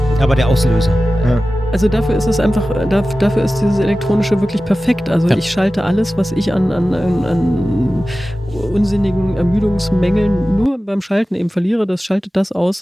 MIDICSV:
0, 0, Header, 1, 4, 480
1, 0, Start_track
1, 0, Tempo, 1038062
1, 151, Time_signature, 4, 2, 24, 8
1, 2553, Tempo, 1022147
1, 4966, End_track
2, 0, Start_track
2, 0, Title_t, "Synth texture"
2, 0, Program_c, 0, 99
2, 0, Note_on_c, 0, 69, 76
2, 2085, Note_off_c, 0, 69, 0
2, 4966, End_track
3, 0, Start_track
3, 0, Title_t, "Bass clarinet"
3, 0, Program_c, 1, 71
3, 0, Note_on_c, 1, 50, 94
3, 156, Note_off_c, 1, 50, 0
3, 162, Note_on_c, 1, 52, 103
3, 727, Note_off_c, 1, 52, 0
3, 872, Note_on_c, 1, 50, 89
3, 1092, Note_off_c, 1, 50, 0
3, 1115, Note_on_c, 1, 48, 88
3, 1823, Note_off_c, 1, 48, 0
3, 1835, Note_on_c, 1, 48, 84
3, 2075, Note_on_c, 1, 52, 79
3, 2082, Note_off_c, 1, 48, 0
3, 2542, Note_off_c, 1, 52, 0
3, 2545, Note_on_c, 1, 52, 80
3, 3034, Note_on_c, 1, 50, 78
3, 3041, Note_off_c, 1, 52, 0
3, 3512, Note_on_c, 1, 48, 70
3, 3519, Note_off_c, 1, 50, 0
3, 3874, Note_off_c, 1, 48, 0
3, 3995, Note_on_c, 1, 48, 76
3, 4465, Note_on_c, 1, 52, 84
3, 4472, Note_off_c, 1, 48, 0
3, 4934, Note_on_c, 1, 50, 83
3, 4941, Note_off_c, 1, 52, 0
3, 4966, Note_off_c, 1, 50, 0
3, 4966, End_track
4, 0, Start_track
4, 0, Title_t, "Synth drone"
4, 0, Program_c, 2, 95
4, 0, Note_on_c, 2, 33, 73
4, 0, Note_on_c, 2, 45, 76
4, 2063, Note_off_c, 2, 33, 0
4, 2063, Note_off_c, 2, 45, 0
4, 2068, Note_on_c, 2, 33, 67
4, 2068, Note_on_c, 2, 45, 71
4, 4966, Note_off_c, 2, 33, 0
4, 4966, Note_off_c, 2, 45, 0
4, 4966, End_track
0, 0, End_of_file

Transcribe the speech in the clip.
Aber der Auslöser. Ja. Also dafür ist es einfach, äh, da- dafür ist dieses Elektronische wirklich perfekt. Also Ja. ich schalte alles, was ich an, an, an, unsinnigen Ermüdungsmängeln nur beim Schalten eben verliere, das schaltet das aus.